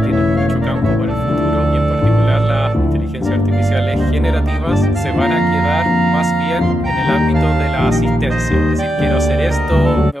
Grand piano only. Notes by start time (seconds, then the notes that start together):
0.08 E1 E2 C#3 E3 A3
0.12 E4
0.82 A1 A2 C#3 E3 A3 E4
1.12 B1
1.18 C2
1.24 C#2 D3
1.28 D2 F3 A3 E4
2.00 A1 A2 D3 F3 A3 E4
2.74 D2 D3 F3 A3 E4
3.20 G1 G2 D3 G3 A#3 G4
3.92 D2 D3 G3 A#3 G4
4.66 G1 G2 D3 G3 A#3 G4
4.97 D2
5.03 D#2
5.09 E2 D3
5.14 F2 F3 A#3 F4
5.84 F2 D3 F3 A#3 F4
6.58 F2 D3 F3 A#3 F4
6.88 C2
6.94 C#2
7.01 D2
7.06 D#2 D#3 G3 A#3 G4
7.77 A#1 A#2 D#3 G3 A#3 G4
8.50 D#2 D#3 G3 A#3 G4
8.97 D2 D3 G3 A#3
9.01 G4
9.71 D2 D3 G3 A#3 G4
9.96 D2 D3 F#3 A3 F#4